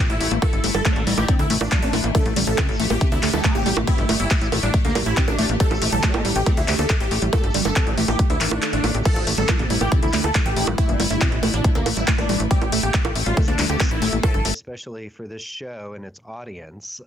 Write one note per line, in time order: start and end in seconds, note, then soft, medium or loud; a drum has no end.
0.00 9.04 A3 medium
0.00 2.17 E4 medium
0.10 0.17 A1 medium
0.10 0.32 E4 medium
0.10 closed hi-hat medium
0.21 0.28 A1 loud
0.21 0.29 A3 loud
0.21 open hi-hat loud
0.31 0.39 A1 medium
0.31 0.37 A#3 medium
0.31 closed hi-hat medium
0.42 0.45 A3 medium
0.42 0.64 A4 loud
0.42 kick loud
0.42 closed hi-hat medium
0.42 high bongo medium
0.53 0.61 G1 medium
0.53 closed hi-hat medium
0.64 0.71 G1 loud
0.64 0.69 A4 medium
0.64 open hi-hat loud
0.75 0.82 G1 medium
0.75 0.80 G3 medium
0.75 1.04 A4 medium
0.75 closed hi-hat medium
0.75 high bongo soft
0.85 0.94 A3 loud
0.85 kick loud
0.85 clap loud
0.85 closed hi-hat medium
0.96 1.04 A1 medium
0.96 1.04 A#3 medium
0.96 closed hi-hat soft
1.07 1.15 A1 loud
1.07 1.15 G3 loud
1.07 open hi-hat loud
1.18 1.25 A1 medium
1.18 1.21 A3 medium
1.18 1.32 G4 medium
1.18 closed hi-hat soft
1.18 high bongo soft
1.28 1.37 C4 loud
1.28 kick loud
1.28 closed hi-hat medium
1.39 1.47 D2 medium
1.39 1.54 E4 medium
1.39 closed hi-hat medium
1.50 1.58 A1 loud
1.50 1.53 A3 medium
1.50 open hi-hat loud
1.61 1.68 A1 medium
1.61 1.69 A3 loud
1.61 1.76 D4 medium
1.61 closed hi-hat medium
1.61 high bongo medium
1.72 1.75 A#3 medium
1.72 kick loud
1.72 clap loud
1.72 closed hi-hat medium
1.82 1.90 A1 medium
1.82 2.05 D4 loud
1.82 closed hi-hat medium
1.93 2.01 A1 loud
1.93 2.01 A3 medium
1.93 open hi-hat loud
1.93 high bongo soft
2.04 2.12 A1 medium
2.04 2.09 A#3 loud
2.04 closed hi-hat medium
2.15 2.23 A3 loud
2.15 9.08 G4 medium
2.15 2.37 A4 loud
2.15 kick loud
2.15 closed hi-hat medium
2.15 high bongo soft
2.26 2.33 A1 medium
2.26 2.34 A#3 medium
2.26 closed hi-hat medium
2.36 2.44 A1 loud
2.36 2.45 G3 loud
2.36 open hi-hat loud
2.47 2.55 A1 medium
2.47 2.50 A3 medium
2.47 2.77 A4 medium
2.58 2.66 C4 loud
2.58 kick loud
2.58 clap loud
2.58 closed hi-hat medium
2.58 high bongo medium
2.69 2.76 A1 medium
2.69 closed hi-hat soft
2.80 2.87 A1 loud
2.80 2.88 A3 loud
2.80 open hi-hat loud
2.90 2.98 A1 medium
2.90 2.96 A#3 medium
2.90 3.05 G4 medium
2.90 closed hi-hat medium
2.90 high bongo soft
3.01 3.04 A3 medium
3.01 kick loud
3.01 closed hi-hat medium
3.12 3.20 D2 medium
3.12 3.27 E4 medium
3.12 closed hi-hat medium
3.23 3.30 D2 loud
3.23 3.28 A3 medium
3.23 clap medium
3.23 open hi-hat loud
3.34 3.41 D2 medium
3.34 3.39 G3 medium
3.34 3.48 A4 medium
3.34 closed hi-hat medium
3.34 high bongo soft
3.44 3.53 A3 loud
3.44 kick loud
3.44 clap loud
3.44 closed hi-hat medium
3.55 3.63 A1 medium
3.55 3.63 A#3 medium
3.55 3.77 G4 loud
3.55 closed hi-hat medium
3.66 3.74 A1 loud
3.66 3.74 G3 loud
3.66 open hi-hat medium
3.77 3.84 A1 medium
3.77 3.80 A3 medium
3.77 closed hi-hat medium
3.77 high bongo medium
3.87 3.96 C4 loud
3.87 4.10 E4 loud
3.87 kick loud
3.87 closed hi-hat medium
3.98 4.06 G1 medium
3.98 closed hi-hat medium
4.09 4.17 G1 loud
4.09 4.17 A3 loud
4.09 open hi-hat loud
4.09 high bongo soft
4.20 4.27 G1 medium
4.20 4.25 A#3 medium
4.20 4.49 E4 loud
4.20 closed hi-hat medium
4.31 4.34 A3 medium
4.31 kick loud
4.31 clap loud
4.31 closed hi-hat medium
4.41 4.49 A1 medium
4.41 closed hi-hat medium
4.52 4.60 A1 loud
4.52 4.58 A3 medium
4.52 open hi-hat medium
4.52 high bongo soft
4.63 4.71 A1 medium
4.63 4.69 G3 medium
4.63 4.78 D4 medium
4.63 closed hi-hat medium
4.74 4.82 A3 loud
4.74 kick loud
4.74 closed hi-hat medium
4.85 4.92 D2 medium
4.85 4.99 A#3 medium
4.85 4.93 A#3 medium
4.85 closed hi-hat medium
4.95 5.03 A1 loud
4.95 5.04 G3 loud
4.95 open hi-hat loud
4.95 high bongo medium
5.06 5.14 A1 medium
5.06 5.09 A3 medium
5.06 5.21 E4 medium
5.06 closed hi-hat medium
5.17 5.25 C4 loud
5.17 kick loud
5.17 clap loud
5.17 closed hi-hat medium
5.28 5.35 A1 medium
5.28 5.50 D4 loud
5.28 closed hi-hat medium
5.28 high bongo soft
5.39 5.46 A1 loud
5.39 5.47 A3 loud
5.39 open hi-hat medium
5.49 5.57 A1 medium
5.49 5.55 A#3 medium
5.49 closed hi-hat medium
5.60 5.63 A3 medium
5.60 5.82 A4 loud
5.60 kick loud
5.60 closed hi-hat loud
5.71 5.79 A1 medium
5.71 closed hi-hat medium
5.71 high bongo soft
5.82 5.89 A1 loud
5.82 5.87 A3 medium
5.82 open hi-hat loud
5.92 6.00 A1 medium
5.92 5.98 G3 medium
5.92 6.22 A4 loud
5.92 closed hi-hat medium
6.03 6.12 A3 loud
6.03 kick loud
6.03 clap loud
6.03 closed hi-hat medium
6.14 6.22 A1 medium
6.14 6.22 A#3 medium
6.14 closed hi-hat medium
6.14 high bongo medium
6.25 6.33 A1 loud
6.25 6.33 G3 loud
6.25 open hi-hat medium
6.36 6.43 A1 medium
6.36 6.39 A3 medium
6.36 6.50 G4 medium
6.36 closed hi-hat medium
6.46 6.55 C4 loud
6.46 kick loud
6.46 closed hi-hat medium
6.46 high bongo soft
6.57 6.65 D2 medium
6.57 6.72 E4 medium
6.57 closed hi-hat medium
6.68 6.76 D2 loud
6.68 6.76 A3 loud
6.68 clap medium
6.68 open hi-hat loud
6.79 6.86 D2 medium
6.79 6.84 A#3 medium
6.79 6.94 A4 medium
6.79 closed hi-hat medium
6.90 6.93 A3 medium
6.90 kick loud
6.90 clap loud
6.90 closed hi-hat loud
6.90 high bongo soft
7.00 7.08 A1 medium
7.00 7.22 G4 loud
7.00 closed hi-hat medium
7.11 7.19 A1 loud
7.11 7.17 A3 medium
7.11 open hi-hat medium
7.22 7.30 A1 medium
7.22 7.28 G3 medium
7.22 closed hi-hat medium
7.33 7.41 A3 loud
7.33 7.55 A4 loud
7.33 kick loud
7.33 closed hi-hat loud
7.33 high bongo medium
7.44 7.51 G1 medium
7.44 7.52 A#3 medium
7.44 closed hi-hat medium
7.54 7.62 G1 loud
7.54 7.63 G3 loud
7.54 open hi-hat loud
7.65 7.73 G1 medium
7.65 7.68 A3 medium
7.65 7.95 A4 loud
7.65 closed hi-hat medium
7.65 high bongo soft
7.76 7.84 C4 loud
7.76 kick loud
7.76 clap loud
7.76 closed hi-hat loud
7.87 7.94 A1 medium
7.87 closed hi-hat medium
7.98 8.05 A1 loud
7.98 8.06 A3 loud
7.98 open hi-hat medium
8.08 8.16 A1 medium
8.08 8.14 A#3 medium
8.08 8.23 G4 medium
8.08 closed hi-hat medium
8.08 high bongo soft
8.19 8.22 A3 medium
8.19 kick loud
8.19 closed hi-hat loud
8.19 swell medium
8.30 8.38 D2 medium
8.30 8.45 E4 medium
8.30 closed hi-hat medium
8.41 8.48 A1 loud
8.41 8.49 A#4 loud
8.41 clap medium
8.41 open hi-hat loud
8.51 8.59 A1 medium
8.51 8.57 A3 medium
8.51 8.66 D4 medium
8.51 high bongo medium
8.62 8.68 A4 loud
8.62 clap loud
8.62 closed hi-hat loud
8.73 8.81 A1 medium
8.73 8.79 A3 medium
8.73 8.95 D4 loud
8.73 closed hi-hat medium
8.84 8.91 A1 loud
8.84 8.89 A#3 medium
8.84 open hi-hat medium
8.84 high bongo soft
8.95 9.02 A1 medium
8.95 9.03 C4 medium
8.95 closed hi-hat medium
9.05 9.09 A3 medium
9.05 14.55 A3 medium
9.05 12.53 E4 medium
9.05 9.28 A4 loud
9.05 kick loud
9.05 closed hi-hat loud
9.05 crash medium
9.05 high bongo soft
9.16 9.24 A1 medium
9.16 9.24 A4 loud
9.16 closed hi-hat medium
9.27 9.35 A1 loud
9.27 9.32 A3 medium
9.27 open hi-hat loud
9.38 9.45 A1 medium
9.38 9.43 G3 medium
9.38 9.67 A4 medium
9.38 closed hi-hat medium
9.49 9.57 A3 loud
9.49 kick loud
9.49 clap loud
9.49 closed hi-hat loud
9.49 high bongo medium
9.59 9.67 A1 medium
9.59 9.68 A#3 medium
9.59 closed hi-hat medium
9.70 9.78 A1 loud
9.70 9.78 G3 loud
9.70 open hi-hat medium
9.81 9.89 A1 medium
9.81 9.84 A3 medium
9.81 9.96 G4 medium
9.81 high bongo soft
9.92 10.00 C4 loud
9.92 kick loud
9.92 closed hi-hat loud
10.03 10.10 D2 medium
10.03 10.17 E4 medium
10.03 closed hi-hat medium
10.13 10.21 D2 loud
10.13 10.22 A3 loud
10.13 clap medium
10.13 open hi-hat loud
10.24 10.32 D2 medium
10.24 10.30 A#3 medium
10.24 10.39 A4 medium
10.24 closed hi-hat medium
10.24 high bongo soft
10.35 10.38 A3 medium
10.35 kick loud
10.35 clap loud
10.35 closed hi-hat medium
10.46 10.53 A1 medium
10.46 10.68 G4 loud
10.46 10.54 A4 loud
10.46 closed hi-hat medium
10.56 10.64 A1 loud
10.56 10.62 A3 medium
10.56 open hi-hat loud
10.67 10.75 A1 medium
10.67 10.73 G3 medium
10.67 high bongo medium
10.78 10.86 A3 loud
10.78 11.00 E4 loud
10.78 kick loud
10.78 closed hi-hat loud
10.89 10.97 G1 medium
10.89 10.97 A#3 medium
10.89 closed hi-hat medium
11.00 11.07 G1 loud
11.00 11.08 G3 loud
11.00 open hi-hat loud
11.00 high bongo soft
11.10 11.18 G1 medium
11.10 11.14 A3 medium
11.10 11.40 E4 loud
11.10 closed hi-hat medium
11.21 11.30 C4 loud
11.21 kick loud
11.21 clap loud
11.21 closed hi-hat loud
11.32 11.40 A1 medium
11.32 closed hi-hat medium
11.43 11.50 A1 loud
11.43 11.51 A3 loud
11.43 open hi-hat loud
11.43 high bongo soft
11.54 11.61 A1 medium
11.54 11.59 A#3 medium
11.54 11.68 D4 medium
11.54 closed hi-hat medium
11.64 11.68 A3 medium
11.64 kick loud
11.64 closed hi-hat medium
11.75 11.83 D2 medium
11.75 11.90 A#3 medium
11.75 11.83 A4 loud
11.75 closed hi-hat medium
11.86 11.94 A1 loud
11.86 11.92 A3 medium
11.86 open hi-hat loud
11.86 high bongo medium
11.97 12.04 A1 medium
11.97 12.02 G3 medium
11.97 12.12 E4 medium
11.97 closed hi-hat medium
12.08 12.16 A3 loud
12.08 kick loud
12.08 clap loud
12.08 closed hi-hat medium
12.18 12.26 A1 medium
12.18 12.27 A#3 medium
12.18 12.40 D4 loud
12.18 closed hi-hat medium
12.18 high bongo soft
12.29 12.37 A1 loud
12.29 12.37 G3 loud
12.29 open hi-hat loud
12.40 12.48 A1 medium
12.40 12.43 A3 medium
12.40 closed hi-hat medium
12.51 12.59 C4 loud
12.51 12.73 G4 loud
12.51 14.55 A4 medium
12.51 kick loud
12.51 closed hi-hat medium
12.62 12.69 A1 medium
12.62 closed hi-hat medium
12.62 high bongo soft
12.72 12.80 A1 loud
12.72 12.81 A3 loud
12.72 open hi-hat loud
12.83 12.91 A1 medium
12.83 12.89 A#3 medium
12.83 13.13 G4 loud
12.83 closed hi-hat medium
12.94 12.97 A3 medium
12.94 kick loud
12.94 clap loud
12.94 closed hi-hat medium
13.05 13.12 A1 medium
13.05 13.13 A4 loud
13.05 closed hi-hat medium
13.05 high bongo medium
13.15 13.23 A1 loud
13.15 13.21 A3 medium
13.15 open hi-hat loud
13.26 13.34 A1 medium
13.26 13.32 G3 medium
13.26 13.41 F4 medium
13.26 closed hi-hat medium
13.37 13.45 A3 loud
13.37 kick loud
13.37 closed hi-hat medium
13.37 high bongo soft
13.48 13.56 D2 medium
13.48 13.56 A#3 medium
13.48 13.63 D4 medium
13.48 closed hi-hat medium
13.59 13.66 D2 loud
13.59 13.67 G3 loud
13.59 clap medium
13.59 open hi-hat loud
13.69 13.77 D2 medium
13.69 13.73 A3 medium
13.69 13.84 G4 medium
13.69 closed hi-hat medium
13.80 13.88 C4 loud
13.80 kick loud
13.80 clap loud
13.80 closed hi-hat medium
13.80 high bongo soft
13.91 13.99 A1 medium
13.91 14.13 E4 loud
13.91 closed hi-hat medium
14.02 14.09 A1 loud
14.02 14.10 A3 loud
14.02 open hi-hat loud
14.13 14.20 A1 medium
14.13 14.18 A#3 medium
14.13 closed hi-hat medium
14.23 14.27 A3 medium
14.23 14.45 A4 loud
14.23 kick loud
14.23 closed hi-hat medium
14.23 high bongo medium
14.34 14.42 G1 medium
14.34 14.42 A4 loud
14.34 closed hi-hat medium
14.45 14.53 G1 loud
14.45 14.51 A3 medium
14.45 open hi-hat loud